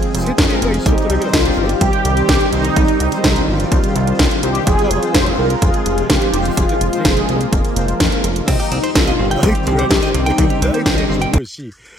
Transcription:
Already playing: F3 G#3 C4 F4 G#4
0.03 G#3 C4 F4 G#4, closed hi-hat
0.14 F1 G#3 C4 F4 C5, closed hi-hat
0.26 closed hi-hat
0.38 F2, kick, snare, closed hi-hat
0.50 G#3 C4 F4 A#4, closed hi-hat
0.62 F1, closed hi-hat
0.74 closed hi-hat
0.86 C2 D#3 G3 C4 D#4 G4, kick, closed hi-hat
0.98 closed hi-hat
1.10 C2, closed hi-hat
1.22 G3 C4 D#4 C5, closed hi-hat
1.33 C2 F4, kick, snare, closed hi-hat
1.45 closed hi-hat
1.57 G1 G3 C4 D#4 G4
1.69 closed hi-hat
1.81 C2 G4, kick, closed hi-hat
1.93 G3 C4 D#4 G4, closed hi-hat
2.05 C2 G4, closed hi-hat
2.17 G3 C4 D#4 C5, closed hi-hat
2.29 C2, kick, snare, closed hi-hat
2.41 closed hi-hat
2.53 C2 G3 C4 D#4 C5, closed hi-hat
2.65 closed hi-hat
2.76 C2 G3 C4 D#4 F4 G4, kick, closed hi-hat
2.88 closed hi-hat
3.00 C2, closed hi-hat
3.12 G3 C4 D#4 C5, closed hi-hat
3.24 C2, kick, snare, closed hi-hat
3.36 closed hi-hat
3.48 G1 G3 C4 D#4 G4
3.60 closed hi-hat
3.72 C2, kick, closed hi-hat
3.84 G3 C4 D#4 G4, closed hi-hat
3.96 C2, closed hi-hat
4.07 G3 C4 D#4 C5, closed hi-hat
4.19 C2, kick, snare, closed hi-hat
4.31 closed hi-hat
4.43 C2 G3 C4 D#4 G4 C5, closed hi-hat
4.55 closed hi-hat
4.67 F1 F3 G#3 C4 F4 G#4, kick, closed hi-hat
4.79 closed hi-hat
4.91 F1, closed hi-hat
5.03 G#3 C4 F4 C5, closed hi-hat
5.14 F1 C5, kick, snare, closed hi-hat
5.26 closed hi-hat
5.38 C2 G#3 C4 F4 G#4 A#4
5.50 closed hi-hat
5.62 F1 G#4, kick, closed hi-hat
5.74 G#3 C4 F4 G#4, closed hi-hat
5.86 F1, closed hi-hat
5.98 G#3 C4 F4 C5, closed hi-hat
6.10 F1 G4, kick, snare, closed hi-hat
6.22 closed hi-hat
6.34 F1 G#3 C4 F4 C5, closed hi-hat
6.45 closed hi-hat
6.57 F1 G#3 A#3 C4 F4 G#4, kick, closed hi-hat
6.69 closed hi-hat
6.81 F1, closed hi-hat
6.93 G#3 C4 F4 C5, closed hi-hat
7.05 F1 G#4, kick, snare, closed hi-hat
7.17 closed hi-hat
7.29 C2 G#3 C4 F4 G#4, closed hi-hat
7.41 closed hi-hat
7.53 F1, kick, closed hi-hat
7.64 G#3 C4 F4 G#4, closed hi-hat
7.76 F1 G#3 C4 F4 C5, closed hi-hat
7.88 closed hi-hat
8.00 F2, kick, snare, closed hi-hat
8.12 G#3 C4 F4 A#4, closed hi-hat
8.24 F1, closed hi-hat
8.36 closed hi-hat
8.48 C2 D#3 G3 C4 D#4 G4, kick, closed hi-hat, crash
8.60 G4, closed hi-hat
8.72 C2 C4, closed hi-hat
8.84 C5, closed hi-hat
8.95 C2 C4 F4, kick, snare, closed hi-hat
9.07 D#5, closed hi-hat
9.19 G1 C4
9.31 G5, closed hi-hat
9.43 C2 C4 G4, kick, closed hi-hat
9.55 G4, closed hi-hat
9.67 C2 C4 G4, closed hi-hat
9.79 C5, closed hi-hat
9.91 C2 C4, kick, snare, closed hi-hat
10.03 D#5, closed hi-hat
10.14 C2 C4 D#4, closed hi-hat
10.26 G5, closed hi-hat
10.38 C2 C4, kick, closed hi-hat
10.50 G4, closed hi-hat
10.62 C2 C4, closed hi-hat
10.74 C5, closed hi-hat
10.86 C2 C4, kick, snare, closed hi-hat
10.98 D#5, closed hi-hat
11.10 G1 C4
11.22 G5, closed hi-hat
11.33 C2 C4, kick, closed hi-hat

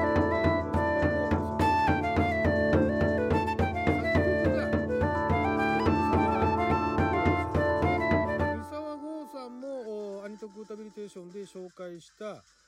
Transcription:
Already playing: D2 A2 A3 C4 E4 G4 A4
0.01 D4 D5, frame drum
0.16 frame drum
0.31 E4 E5
0.44 frame drum
0.73 D4 D5, frame drum
0.89 frame drum
1.02 frame drum
1.31 frame drum
1.59 D2 A2 A5, frame drum
1.74 frame drum
1.87 G5, frame drum
2.03 F5
2.16 F5, frame drum
2.32 E5
2.44 D5, frame drum
2.59 frame drum
2.73 C5, frame drum
2.89 D5
3.01 frame drum
3.18 B4
3.30 A5, frame drum
3.47 A5
3.59 G5, frame drum
3.74 F5
3.87 frame drum
4.03 E5
4.15 D5, frame drum
4.45 C5, frame drum
4.59 D5
4.73 frame drum
4.88 B4
5.01 D2 A2 D4 D5, frame drum
5.15 E4, frame drum
5.30 F5, frame drum
5.44 G4 G5
5.57 G4 G5
5.80 B5
5.85 A4 A5, frame drum
6.00 frame drum
6.13 G4 G5, frame drum
6.28 A4 A5
6.35 G5
6.40 A4 A5, frame drum
6.58 F4 F5
6.70 A4 A5, frame drum
6.85 frame drum
6.98 G5, frame drum
7.13 F4 F5
7.26 frame drum
7.55 D4 D5, frame drum
7.69 E4
7.82 F4 F5, frame drum
7.97 E4 E5, frame drum
8.11 frame drum
8.25 D4 D5, frame drum
8.39 D4 D5, frame drum

